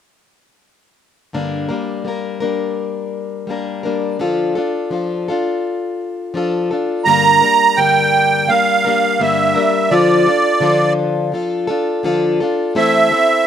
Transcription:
1.33 G2 D3 G3 A#3 D4 A#4
1.69 G3 A#3 D4 A#4
2.05 G3 A#3 D4 A#4
2.40 G3 A#3 D4 A#4
3.47 G3 A#3 D4 A#4
3.83 G3 A#3 D4 A#4
4.19 D3 F3 D4 F4 A4
4.55 D4 F4 A4
4.90 F3 D4 F4 A4
5.28 D4 F4 A4
6.34 F3 D4 F4 A4
6.71 D4 F4 A4
7.05 G2 D3 G3 A#3 D4 A#4 A#5
7.41 G3 A#3 D4 A#4
7.76 G2 D3 G3 A#3 D4 A#4 G5
8.48 G3 A#3 D4 A#4 F5
8.85 G3 A#3 D4 A#4
9.19 G2 D3 G3 A#3 D4 A#4 E5
9.54 G3 A#3 D4 A#4
9.91 D3 F3 D4 F4 A4 D5
10.26 D4 F4 A4
10.60 D3 F3 D4 F4 A4
11.32 F3 D4 F4 A4
11.67 D4 F4 A4
12.03 D3 F3 D4 F4 A4
12.40 D4 F4 A4
12.75 E3 A3 C4 E4 A4 E5
13.11 C4 E4 A4

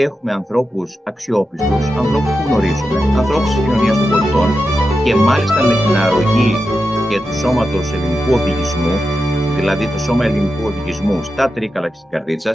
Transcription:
1.59 D2 F#4 A4 F#5
1.70 G4 G5
1.81 A4
1.92 A4 A5
2.03 D2 A4 B4 D5 B5
2.14 A4 A5
2.25 F#4 G4 A4 G5
2.47 D2 F#4 A4 D5 F#5
2.58 A4 A5
2.68 F#4 A4
2.79 B4 B5
2.90 C#2 G4 C#5 C#6
3.01 A4 A5
3.12 G4
3.23 B4 B5
3.34 C#2 G4 A4 C#5 C#6
3.45 A4 A5
3.56 E4 G4
3.67 B4 B5
3.77 C#2 G4 A4 C#5 C#6
3.88 D5 D6
4.00 E4 G4
4.10 E5 E6
4.21 D2 F#4 A4 A5
4.32 B4 B5
4.44 F#4 A4
4.55 C#5 C#6
4.66 D2 F#4 D5 D6
4.77 B4 B5
4.89 F#4 A4 A5
5.12 G1 G2 G4 C#5 C#6
5.36 D4 G4 D5 D6
5.48 E5 E6
5.60 A1 A2 F#4 D5 D6
5.85 F#4 C#5 C#6
6.11 A1 A2 F#4 A4 B4 B5
6.25 C#5 C#6
6.39 D4 F#4
6.52 D5 D6
6.65 A1 A2 G4 C#5 C#6
6.95 E4 G4
7.24 D2 D3 F#4 D5 D6
7.32 A3
7.39 D4
7.46 F#4
7.53 D5

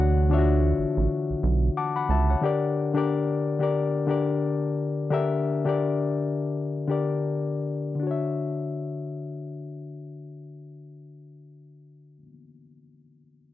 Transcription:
Already playing: D2 D3 E3 D4 F#4 C#5 E5 F#5
0.30 D3 D4 F4 C#5 E5
0.38 F#4
0.79 A1
0.97 A1
1.30 B1
1.43 B1
1.77 F#5 A5 D6
1.96 F#5 B5
2.09 C#2 E5 A5
2.30 C#5 F#5
2.41 D3 D4 G4 A#4
2.45 D5
2.94 D3 D4 G4 A#4 D5
3.59 D3 D4 G4 A#4 D5
4.07 D3 D4 G4 A#4
4.11 D5
5.10 D3 D4 G4 A#4 E5
5.64 D3 D4 G4 A#4
5.69 D5
6.87 D3 D4 G4 A#4
6.91 D5
7.95 D3
7.99 D4 F#4
8.07 C#5 E5

